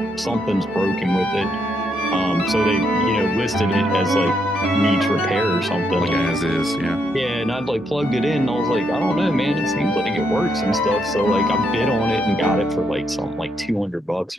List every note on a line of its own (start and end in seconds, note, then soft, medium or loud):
0.00 0.29 D2 loud
0.00 0.35 F#3 medium
0.00 0.14 A3 medium
0.00 0.36 F#4 medium
0.00 0.25 A4 medium
0.00 1.04 A4 medium
0.00 0.26 A5 medium
0.14 0.33 A3 medium
0.24 0.28 C#4 medium
0.24 0.35 C#6 loud
0.31 1.37 D2 loud
0.31 0.71 B3 medium
0.31 0.68 B5 medium
0.51 0.80 G3 medium
0.68 1.05 A3 loud
0.68 0.97 B3 medium
0.68 1.04 A5 loud
0.86 1.15 G4 medium
1.04 1.41 G3 medium
1.04 1.33 B3 medium
1.04 1.42 B4 loud
1.04 1.42 G5 loud
1.23 1.41 G3 medium
1.41 2.44 C#2 loud
1.41 1.94 A3 loud
1.41 2.46 C#5 loud
1.41 1.93 A5 loud
1.58 1.87 A3 medium
1.76 2.05 E4 medium
1.93 2.14 D4 loud
1.93 2.22 A4 medium
1.93 2.13 D6 loud
2.12 2.42 C#4 loud
2.12 2.40 G4 medium
2.12 2.41 C#6 loud
2.29 2.47 E4 medium
2.39 2.50 E4 loud
2.39 2.48 E6 loud
2.47 3.52 D2 loud
2.47 2.84 D4 loud
2.47 2.81 B4 loud
2.47 2.84 D6 loud
2.64 2.93 A3 medium
2.82 3.18 B3 loud
2.82 3.12 D4 medium
2.82 3.17 A4 loud
2.82 3.19 B5 loud
3.01 3.29 A4 medium
3.18 3.54 A3 loud
3.18 3.47 F#4 medium
3.18 3.53 A4 loud
3.18 3.53 A5 loud
3.37 3.55 D4 medium
3.53 4.59 G2 loud
3.53 3.75 G3 loud
3.53 4.65 B4 loud
3.53 3.61 G5 loud
3.71 3.93 A3 loud
3.71 4.00 B3 medium
3.71 3.79 A5 loud
3.89 4.08 B3 loud
3.89 4.18 D4 medium
3.89 4.08 B5 loud
4.07 4.16 C#4 loud
4.07 4.37 B4 loud
4.07 4.28 C#6 loud
4.25 4.35 B3 medium
4.25 4.55 G4 medium
4.25 4.57 B5 loud
4.44 4.63 D4 medium
4.54 4.64 D4 loud
4.54 4.66 D6 loud
4.62 5.67 G2 loud
4.62 5.18 C#4 loud
4.62 5.01 E5 loud
4.62 5.17 C#6 loud
4.81 5.10 A3 medium
4.99 5.28 E4 medium
4.99 5.34 C#5 loud
5.18 5.38 F#4 loud
5.18 5.46 A4 medium
5.18 5.25 F#6 loud
5.35 5.64 E4 medium
5.35 5.65 E4 loud
5.35 5.70 B4 loud
5.35 5.62 E6 loud
5.53 5.71 A3 medium
5.63 5.74 G4 loud
5.63 5.70 G6 loud
5.70 6.06 F#2 loud
5.70 5.89 A3 loud
5.70 6.07 A4 loud
5.70 5.91 A5 loud
5.89 5.97 B3 loud
5.89 6.06 D4 medium
5.89 6.06 F#4 medium
5.89 6.07 B5 loud
6.08 6.44 B1 medium
6.08 6.26 C#4 loud
6.08 6.46 G4 medium
6.08 6.28 C#6 loud
6.25 6.42 D4 medium
6.25 6.34 D4 loud
6.25 6.43 G4 medium
6.25 6.45 D6 loud
6.44 6.82 A1 medium
6.44 6.83 C#4 loud
6.44 6.85 A4 medium
6.44 6.84 C#6 loud
6.63 6.81 E4 medium
6.63 6.81 A4 medium
6.83 7.96 D2 medium
6.83 7.22 C#4 loud
6.83 7.81 F#4 medium
6.83 7.24 C#6 medium
7.03 7.34 F#3 medium
7.22 7.62 D4 medium
7.22 7.54 F#4 medium
7.22 7.62 D6 medium
7.42 7.73 A4 medium
7.62 7.93 F#4 medium
7.82 8.01 F#3 medium
8.00 9.07 D2 loud
8.00 9.12 A3 medium
8.00 10.19 D4 loud
8.00 8.52 F#5 loud
8.10 8.25 A2 medium
8.19 8.34 F#3 medium
8.29 8.43 D4 medium
8.38 8.53 A4 medium
8.47 8.61 F#4 medium
8.55 8.71 D5 medium
8.55 8.75 B5 loud
8.66 8.80 A5 medium
8.73 8.88 D5 medium
8.73 9.03 A5 loud
8.82 8.97 A4 medium
8.91 9.06 D4 medium
9.01 9.10 F#3 medium
9.01 9.12 C#6 loud
9.10 10.14 D2 loud
9.10 10.20 G3 medium
9.10 9.46 B5 loud
9.19 9.34 D3 medium
9.28 9.43 G3 medium
9.37 9.52 D4 medium
9.46 9.60 B4 medium
9.46 9.81 A5 loud
9.55 9.70 G4 medium
9.64 9.78 D5 medium
9.73 9.87 B5 medium
9.81 9.96 D5 medium
9.81 10.19 G5 loud
9.90 10.05 B4 medium
10.01 10.14 D4 medium
10.08 10.17 G3 medium
10.17 11.22 D2 loud
10.17 11.29 A3 loud
10.17 11.25 C4 loud
10.17 10.74 F#5 loud
10.27 10.41 A2 medium
10.35 10.50 A3 medium
10.45 10.59 D4 medium
10.53 10.68 C5 medium
10.62 10.77 A4 medium
10.72 10.86 D5 loud
10.72 10.93 B5 loud
10.80 10.95 C6 loud
10.89 11.04 D5 medium
10.89 11.20 A5 loud
10.98 11.13 C5 medium
11.08 11.22 D4 medium
11.17 11.26 A3 medium
11.17 11.25 C6 loud
11.25 12.38 D2 loud
11.25 12.23 G3 loud
11.25 12.20 B3 loud
11.25 11.65 B5 loud
11.35 11.50 D3 medium
11.44 11.59 G3 medium
11.54 11.69 D4 medium
11.63 11.79 B4 medium
11.63 12.01 A5 loud
11.72 11.88 G4 medium
11.81 11.97 D5 medium
11.91 12.07 B5 medium
12.01 12.17 D5 medium
12.01 12.41 G5 loud
12.11 12.27 B4 medium
12.21 12.37 D4 medium
12.32 12.42 G3 medium
12.40 12.63 D2 loud
12.40 12.63 D3 loud
12.40 12.64 F#3 loud
12.40 12.63 A3 loud
12.40 12.63 D4 loud
12.40 12.62 A4 loud
12.40 12.63 D5 loud
12.40 12.63 F#5 loud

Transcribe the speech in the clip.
something's broken with it. Um, so they, you know, listed it as like needs repair or something. Like And- as is. Yeah. yeah, and I'd like plugged it in and I was like, I don't know, man. It seems like it works and stuff. So like I bid on it and got it for like something like 200 bucks